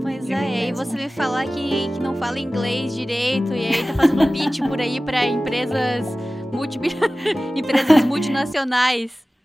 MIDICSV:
0, 0, Header, 1, 3, 480
1, 0, Start_track
1, 0, Tempo, 537153
1, 318, Time_signature, 4, 2, 24, 8
1, 7621, End_track
2, 0, Start_track
2, 0, Title_t, "Nylon-string guitar"
2, 0, Program_c, 0, 24
2, 1046, Note_on_c, 0, 64, 68
2, 1276, Note_off_c, 0, 64, 0
2, 1309, Note_on_c, 0, 65, 76
2, 1527, Note_off_c, 0, 65, 0
2, 1529, Note_on_c, 0, 67, 93
2, 1757, Note_off_c, 0, 67, 0
2, 1791, Note_on_c, 0, 65, 72
2, 1999, Note_off_c, 0, 65, 0
2, 2002, Note_on_c, 0, 64, 78
2, 2685, Note_off_c, 0, 64, 0
2, 4661, Note_on_c, 0, 68, 64
2, 4882, Note_off_c, 0, 68, 0
2, 4893, Note_on_c, 0, 69, 82
2, 5118, Note_off_c, 0, 69, 0
2, 6582, Note_on_c, 0, 70, 71
2, 6802, Note_off_c, 0, 70, 0
2, 6823, Note_on_c, 0, 72, 74
2, 7042, Note_off_c, 0, 72, 0
2, 7621, End_track
3, 0, Start_track
3, 0, Title_t, "Nylon-string guitar"
3, 0, Program_c, 1, 24
3, 0, Note_on_c, 1, 48, 58
3, 0, Note_on_c, 1, 51, 49
3, 0, Note_on_c, 1, 57, 45
3, 0, Note_on_c, 1, 60, 51
3, 298, Note_off_c, 1, 48, 0
3, 300, Note_off_c, 1, 51, 0
3, 304, Note_off_c, 1, 57, 0
3, 306, Note_off_c, 1, 60, 0
3, 325, Note_on_c, 1, 46, 61
3, 330, Note_on_c, 1, 53, 49
3, 334, Note_on_c, 1, 57, 49
3, 337, Note_on_c, 1, 62, 53
3, 801, Note_off_c, 1, 53, 0
3, 802, Note_off_c, 1, 57, 0
3, 805, Note_off_c, 1, 62, 0
3, 1041, Note_on_c, 1, 53, 57
3, 1047, Note_on_c, 1, 57, 57
3, 1051, Note_on_c, 1, 62, 63
3, 1259, Note_off_c, 1, 46, 0
3, 1285, Note_on_c, 1, 41, 65
3, 1482, Note_off_c, 1, 53, 0
3, 1485, Note_off_c, 1, 57, 0
3, 1486, Note_off_c, 1, 62, 0
3, 1519, Note_on_c, 1, 53, 66
3, 1525, Note_on_c, 1, 57, 61
3, 1532, Note_on_c, 1, 62, 66
3, 2200, Note_off_c, 1, 53, 0
3, 2203, Note_off_c, 1, 57, 0
3, 2207, Note_off_c, 1, 62, 0
3, 2218, Note_off_c, 1, 41, 0
3, 2249, Note_on_c, 1, 45, 63
3, 2252, Note_on_c, 1, 55, 48
3, 2254, Note_on_c, 1, 64, 64
3, 2255, Note_on_c, 1, 61, 51
3, 2721, Note_off_c, 1, 55, 0
3, 2723, Note_off_c, 1, 64, 0
3, 2724, Note_off_c, 1, 61, 0
3, 2965, Note_on_c, 1, 55, 60
3, 2967, Note_on_c, 1, 61, 54
3, 2973, Note_on_c, 1, 64, 62
3, 3180, Note_off_c, 1, 45, 0
3, 3189, Note_on_c, 1, 52, 67
3, 3644, Note_off_c, 1, 55, 0
3, 3644, Note_off_c, 1, 61, 0
3, 3646, Note_off_c, 1, 64, 0
3, 3669, Note_on_c, 1, 55, 54
3, 3672, Note_on_c, 1, 61, 57
3, 3680, Note_on_c, 1, 64, 56
3, 3983, Note_off_c, 1, 55, 0
3, 3983, Note_off_c, 1, 61, 0
3, 3988, Note_off_c, 1, 64, 0
3, 4130, Note_off_c, 1, 52, 0
3, 4151, Note_on_c, 1, 50, 67
3, 4156, Note_on_c, 1, 54, 52
3, 4158, Note_on_c, 1, 61, 55
3, 4164, Note_on_c, 1, 64, 58
3, 4466, Note_off_c, 1, 54, 0
3, 4466, Note_off_c, 1, 61, 0
3, 4470, Note_off_c, 1, 64, 0
3, 4638, Note_on_c, 1, 54, 53
3, 4643, Note_on_c, 1, 61, 58
3, 4646, Note_on_c, 1, 64, 62
3, 5090, Note_off_c, 1, 50, 0
3, 5102, Note_on_c, 1, 45, 67
3, 5319, Note_off_c, 1, 54, 0
3, 5321, Note_off_c, 1, 61, 0
3, 5323, Note_off_c, 1, 64, 0
3, 5348, Note_on_c, 1, 54, 60
3, 5352, Note_on_c, 1, 61, 59
3, 5357, Note_on_c, 1, 64, 70
3, 5794, Note_off_c, 1, 54, 0
3, 5795, Note_off_c, 1, 61, 0
3, 5798, Note_off_c, 1, 64, 0
3, 5828, Note_on_c, 1, 60, 61
3, 5834, Note_on_c, 1, 63, 62
3, 5837, Note_on_c, 1, 68, 63
3, 6045, Note_off_c, 1, 45, 0
3, 6076, Note_on_c, 1, 53, 71
3, 6514, Note_off_c, 1, 60, 0
3, 6515, Note_off_c, 1, 63, 0
3, 6518, Note_off_c, 1, 68, 0
3, 6558, Note_on_c, 1, 60, 58
3, 6563, Note_on_c, 1, 63, 59
3, 6563, Note_on_c, 1, 68, 59
3, 6880, Note_off_c, 1, 60, 0
3, 6881, Note_off_c, 1, 63, 0
3, 6882, Note_off_c, 1, 68, 0
3, 7012, Note_off_c, 1, 53, 0
3, 7039, Note_on_c, 1, 46, 69
3, 7041, Note_on_c, 1, 56, 55
3, 7042, Note_on_c, 1, 62, 50
3, 7046, Note_on_c, 1, 65, 57
3, 7178, Note_off_c, 1, 56, 0
3, 7180, Note_off_c, 1, 62, 0
3, 7181, Note_off_c, 1, 65, 0
3, 7282, Note_on_c, 1, 56, 58
3, 7284, Note_on_c, 1, 62, 63
3, 7287, Note_on_c, 1, 65, 69
3, 7621, Note_off_c, 1, 46, 0
3, 7621, Note_off_c, 1, 56, 0
3, 7621, Note_off_c, 1, 62, 0
3, 7621, Note_off_c, 1, 65, 0
3, 7621, End_track
0, 0, End_of_file